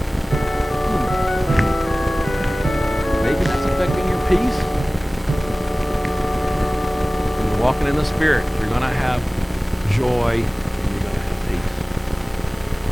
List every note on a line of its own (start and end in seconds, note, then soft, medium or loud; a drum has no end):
0.30 1.10 D3 medium
0.30 0.67 F#4 medium
0.30 0.67 A4 medium
0.30 frame drum medium
0.68 1.45 F#4 medium
0.68 1.09 D5 medium
0.91 frame drum soft
1.08 1.46 F#3 medium
1.08 1.27 E5 medium
1.08 frame drum soft
1.28 1.36 F#5 medium
1.28 frame drum soft
1.47 2.27 E3 medium
1.47 2.22 G4 medium
1.47 1.87 E5 medium
1.47 frame drum medium
1.85 2.26 C#5 medium
2.08 frame drum medium
2.23 2.66 G2 medium
2.23 2.62 G4 medium
2.23 2.63 B4 medium
2.23 frame drum soft
2.46 frame drum soft
2.62 3.04 A2 medium
2.62 3.06 D4 medium
2.62 3.05 A4 medium
2.62 frame drum medium
3.04 3.44 A2 medium
3.04 3.45 C#4 medium
3.04 3.23 C#5 medium
3.24 3.33 F#5 medium
3.24 frame drum medium
3.44 3.89 C#3 medium
3.44 3.89 C#4 medium
3.44 3.87 E5 medium
3.44 frame drum soft
3.66 frame drum soft
3.87 5.03 D3 medium
3.87 5.03 F#4 medium
3.87 4.77 D5 medium
3.87 frame drum medium
4.55 frame drum soft
4.79 frame drum soft
5.04 frame drum soft
5.28 9.08 D3 medium
5.28 9.08 F#4 medium
5.28 9.08 D5 medium
5.28 frame drum medium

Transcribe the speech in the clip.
Hmm. Maybe that's affecting your peace. When you're walking in the Spirit, you're going to have joy and you're going to have peace.